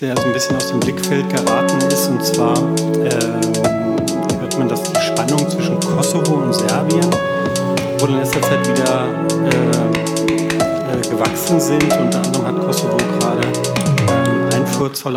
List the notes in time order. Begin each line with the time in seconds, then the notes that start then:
0.16 F#3 C#4 A4 C#5, kick, closed hi-hat
0.34 E4 A4 C#5
0.50 kick
0.60 closed hi-hat
0.82 kick, closed hi-hat
1.03 closed hi-hat
1.37 closed hi-hat
1.47 C#5, closed hi-hat
1.69 closed hi-hat
1.81 closed hi-hat
1.90 E3, closed hi-hat
2.34 closed hi-hat
2.56 closed hi-hat
2.77 closed hi-hat
3.11 closed hi-hat
3.21 closed hi-hat
3.43 closed hi-hat
3.54 closed hi-hat
3.64 E3 F#3 E4 G#4 E5, kick, closed hi-hat
3.91 D#6
3.98 kick
4.08 closed hi-hat
4.24 G#4
4.30 kick, closed hi-hat
4.51 closed hi-hat
4.85 closed hi-hat
4.95 E5, closed hi-hat
5.17 closed hi-hat
5.28 closed hi-hat
5.38 B2 D#4 B4, closed hi-hat
5.82 closed hi-hat
6.03 closed hi-hat
6.25 closed hi-hat
6.59 closed hi-hat
6.69 closed hi-hat
6.90 closed hi-hat
7.02 closed hi-hat
7.12 F#3 C#4 A4 C#5, kick, closed hi-hat
7.30 E4
7.42 A4, kick
7.56 closed hi-hat
7.77 finger snap, kick, closed hi-hat
7.99 closed hi-hat
8.33 finger snap, closed hi-hat
8.43 C#5, closed hi-hat
8.64 closed hi-hat
8.76 closed hi-hat
8.86 E3, closed hi-hat
9.30 closed hi-hat
9.51 finger snap, closed hi-hat
9.73 closed hi-hat
9.95 finger snap
10.07 closed hi-hat
10.17 closed hi-hat
10.28 finger snap
10.38 closed hi-hat
10.50 finger snap, closed hi-hat
10.60 E3 F#3 E4 G#4 E5, kick, closed hi-hat
10.72 D#6
10.94 kick
11.03 closed hi-hat
11.12 G#4
11.25 finger snap, kick, closed hi-hat
11.47 closed hi-hat
11.80 finger snap, closed hi-hat
11.90 E5, closed hi-hat
12.12 closed hi-hat
12.24 closed hi-hat
12.34 B2 D#4 B4, closed hi-hat
12.77 closed hi-hat
12.99 finger snap, closed hi-hat
13.21 closed hi-hat
13.43 finger snap
13.54 closed hi-hat
13.64 closed hi-hat
13.76 finger snap, high tom
13.86 closed hi-hat, mid tom
13.98 finger snap, closed hi-hat, mid tom
14.08 F#3 C#4 A4 C#5, closed hi-hat, riser
14.37 E4
14.51 A4, closed hi-hat
14.73 closed hi-hat